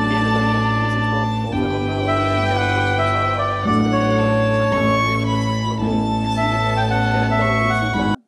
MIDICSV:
0, 0, Header, 1, 6, 480
1, 0, Start_track
1, 0, Tempo, 534283
1, 1368, Time_signature, 4, 2, 24, 8
1, 7319, End_track
2, 0, Start_track
2, 0, Title_t, "Violin"
2, 0, Program_c, 0, 40
2, 0, Note_on_c, 0, 81, 94
2, 888, Note_off_c, 0, 81, 0
2, 894, Note_on_c, 0, 81, 91
2, 1369, Note_on_c, 0, 79, 93
2, 1382, Note_off_c, 0, 81, 0
2, 3277, Note_off_c, 0, 79, 0
2, 3283, Note_on_c, 0, 78, 91
2, 3760, Note_on_c, 0, 81, 87
2, 3773, Note_off_c, 0, 78, 0
2, 4242, Note_on_c, 0, 85, 99
2, 4255, Note_off_c, 0, 81, 0
2, 4731, Note_off_c, 0, 85, 0
2, 4735, Note_on_c, 0, 83, 88
2, 5186, Note_off_c, 0, 83, 0
2, 5214, Note_on_c, 0, 81, 97
2, 6660, Note_on_c, 0, 85, 96
2, 6674, Note_off_c, 0, 81, 0
2, 7138, Note_on_c, 0, 83, 100
2, 7151, Note_off_c, 0, 85, 0
2, 7319, Note_off_c, 0, 83, 0
2, 7319, End_track
3, 0, Start_track
3, 0, Title_t, "Bandoneon"
3, 0, Program_c, 1, 23
3, 0, Note_on_c, 1, 74, 88
3, 1104, Note_off_c, 1, 74, 0
3, 1866, Note_on_c, 1, 76, 85
3, 2190, Note_off_c, 1, 76, 0
3, 2203, Note_on_c, 1, 79, 84
3, 2257, Note_off_c, 1, 79, 0
3, 2313, Note_on_c, 1, 78, 95
3, 2651, Note_off_c, 1, 78, 0
3, 2681, Note_on_c, 1, 76, 85
3, 3016, Note_off_c, 1, 76, 0
3, 3041, Note_on_c, 1, 74, 82
3, 3279, Note_off_c, 1, 74, 0
3, 3293, Note_on_c, 1, 74, 92
3, 3398, Note_off_c, 1, 74, 0
3, 3524, Note_on_c, 1, 73, 82
3, 4452, Note_off_c, 1, 73, 0
3, 5722, Note_on_c, 1, 76, 85
3, 6047, Note_off_c, 1, 76, 0
3, 6080, Note_on_c, 1, 79, 92
3, 6130, Note_off_c, 1, 79, 0
3, 6201, Note_on_c, 1, 78, 93
3, 6527, Note_off_c, 1, 78, 0
3, 6569, Note_on_c, 1, 76, 86
3, 6917, Note_on_c, 1, 78, 86
3, 6923, Note_off_c, 1, 76, 0
3, 7319, Note_off_c, 1, 78, 0
3, 7319, End_track
4, 0, Start_track
4, 0, Title_t, "String section"
4, 0, Program_c, 2, 48
4, 0, Note_on_c, 2, 62, 72
4, 0, Note_on_c, 2, 66, 66
4, 0, Note_on_c, 2, 69, 79
4, 1272, Note_off_c, 2, 62, 0
4, 1274, Note_off_c, 2, 66, 0
4, 1274, Note_off_c, 2, 69, 0
4, 1370, Note_on_c, 2, 64, 75
4, 1371, Note_on_c, 2, 67, 65
4, 1372, Note_on_c, 2, 71, 78
4, 3186, Note_off_c, 2, 64, 0
4, 3187, Note_off_c, 2, 67, 0
4, 3188, Note_off_c, 2, 71, 0
4, 3278, Note_on_c, 2, 62, 66
4, 3280, Note_on_c, 2, 66, 58
4, 3281, Note_on_c, 2, 69, 75
4, 4193, Note_off_c, 2, 62, 0
4, 4194, Note_off_c, 2, 66, 0
4, 4194, Note_off_c, 2, 69, 0
4, 4240, Note_on_c, 2, 61, 65
4, 4243, Note_on_c, 2, 64, 61
4, 4243, Note_on_c, 2, 69, 72
4, 5168, Note_off_c, 2, 61, 0
4, 5170, Note_off_c, 2, 64, 0
4, 5170, Note_off_c, 2, 69, 0
4, 5216, Note_on_c, 2, 59, 67
4, 5216, Note_on_c, 2, 61, 64
4, 5218, Note_on_c, 2, 69, 81
4, 7041, Note_off_c, 2, 59, 0
4, 7041, Note_off_c, 2, 61, 0
4, 7042, Note_off_c, 2, 69, 0
4, 7133, Note_on_c, 2, 59, 69
4, 7134, Note_on_c, 2, 64, 64
4, 7136, Note_on_c, 2, 68, 81
4, 7319, Note_off_c, 2, 59, 0
4, 7319, Note_off_c, 2, 64, 0
4, 7319, Note_off_c, 2, 68, 0
4, 7319, End_track
5, 0, Start_track
5, 0, Title_t, "Grand piano"
5, 0, Program_c, 3, 0
5, 0, Note_on_c, 3, 33, 58
5, 0, Note_on_c, 3, 45, 61
5, 0, Note_on_c, 3, 54, 51
5, 0, Note_on_c, 3, 57, 50
5, 0, Note_on_c, 3, 62, 46
5, 0, Note_on_c, 3, 69, 62
5, 1261, Note_off_c, 3, 54, 0
5, 1265, Note_off_c, 3, 57, 0
5, 1268, Note_off_c, 3, 33, 0
5, 1269, Note_off_c, 3, 45, 0
5, 1273, Note_off_c, 3, 62, 0
5, 1276, Note_off_c, 3, 69, 0
5, 1349, Note_on_c, 3, 52, 55
5, 1357, Note_on_c, 3, 59, 50
5, 1365, Note_on_c, 3, 31, 61
5, 1367, Note_on_c, 3, 43, 65
5, 1370, Note_on_c, 3, 62, 49
5, 1384, Note_on_c, 3, 67, 64
5, 3176, Note_off_c, 3, 52, 0
5, 3180, Note_off_c, 3, 59, 0
5, 3184, Note_off_c, 3, 31, 0
5, 3185, Note_off_c, 3, 43, 0
5, 3187, Note_off_c, 3, 62, 0
5, 3193, Note_off_c, 3, 67, 0
5, 3267, Note_on_c, 3, 54, 50
5, 3278, Note_on_c, 3, 57, 50
5, 3281, Note_on_c, 3, 33, 61
5, 3284, Note_on_c, 3, 45, 63
5, 3290, Note_on_c, 3, 62, 49
5, 3299, Note_on_c, 3, 69, 61
5, 4187, Note_off_c, 3, 54, 0
5, 4193, Note_off_c, 3, 57, 0
5, 4194, Note_off_c, 3, 33, 0
5, 4196, Note_off_c, 3, 45, 0
5, 4199, Note_off_c, 3, 62, 0
5, 4203, Note_off_c, 3, 69, 0
5, 4227, Note_on_c, 3, 52, 54
5, 4235, Note_on_c, 3, 57, 51
5, 4240, Note_on_c, 3, 33, 63
5, 4244, Note_on_c, 3, 45, 64
5, 4250, Note_on_c, 3, 61, 52
5, 4261, Note_on_c, 3, 69, 63
5, 5162, Note_off_c, 3, 52, 0
5, 5166, Note_off_c, 3, 57, 0
5, 5168, Note_off_c, 3, 33, 0
5, 5171, Note_off_c, 3, 45, 0
5, 5173, Note_off_c, 3, 61, 0
5, 5179, Note_off_c, 3, 69, 0
5, 5202, Note_on_c, 3, 52, 54
5, 5214, Note_on_c, 3, 59, 45
5, 5219, Note_on_c, 3, 33, 59
5, 5220, Note_on_c, 3, 45, 61
5, 5225, Note_on_c, 3, 61, 48
5, 5237, Note_on_c, 3, 69, 56
5, 7034, Note_off_c, 3, 52, 0
5, 7040, Note_off_c, 3, 59, 0
5, 7043, Note_off_c, 3, 33, 0
5, 7043, Note_off_c, 3, 45, 0
5, 7046, Note_off_c, 3, 61, 0
5, 7052, Note_off_c, 3, 69, 0
5, 7121, Note_on_c, 3, 52, 51
5, 7136, Note_on_c, 3, 56, 45
5, 7139, Note_on_c, 3, 44, 63
5, 7140, Note_on_c, 3, 32, 62
5, 7147, Note_on_c, 3, 59, 50
5, 7159, Note_on_c, 3, 68, 59
5, 7319, Note_off_c, 3, 32, 0
5, 7319, Note_off_c, 3, 44, 0
5, 7319, Note_off_c, 3, 52, 0
5, 7319, Note_off_c, 3, 56, 0
5, 7319, Note_off_c, 3, 59, 0
5, 7319, Note_off_c, 3, 68, 0
5, 7319, End_track
6, 0, Start_track
6, 0, Title_t, "Double bass"
6, 0, Program_c, 4, 43
6, 0, Note_on_c, 4, 33, 74
6, 1273, Note_off_c, 4, 33, 0
6, 1372, Note_on_c, 4, 31, 74
6, 3187, Note_off_c, 4, 31, 0
6, 3286, Note_on_c, 4, 33, 69
6, 4197, Note_off_c, 4, 33, 0
6, 4241, Note_on_c, 4, 33, 72
6, 5169, Note_off_c, 4, 33, 0
6, 5213, Note_on_c, 4, 33, 78
6, 7040, Note_off_c, 4, 33, 0
6, 7143, Note_on_c, 4, 32, 75
6, 7319, Note_off_c, 4, 32, 0
6, 7319, End_track
0, 0, End_of_file